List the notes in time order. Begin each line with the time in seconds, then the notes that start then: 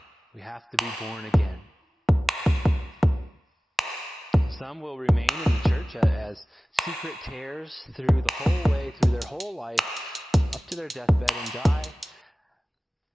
0.79 finger snap
1.34 kick
2.09 kick
2.29 finger snap
2.46 kick
2.65 kick
3.03 kick
3.79 finger snap
4.34 kick
5.09 kick
5.29 finger snap
5.46 kick
5.65 kick
6.03 kick
6.79 finger snap
8.09 kick
8.29 finger snap
8.46 kick
8.65 kick
9.03 kick, closed hi-hat
9.22 closed hi-hat
9.40 closed hi-hat
9.78 finger snap, closed hi-hat
9.97 closed hi-hat
10.15 closed hi-hat
10.34 kick, closed hi-hat
10.53 closed hi-hat
10.72 closed hi-hat
10.90 closed hi-hat
11.09 kick
11.28 finger snap, closed hi-hat
11.46 closed hi-hat
11.65 kick, closed hi-hat
11.84 closed hi-hat
12.03 closed hi-hat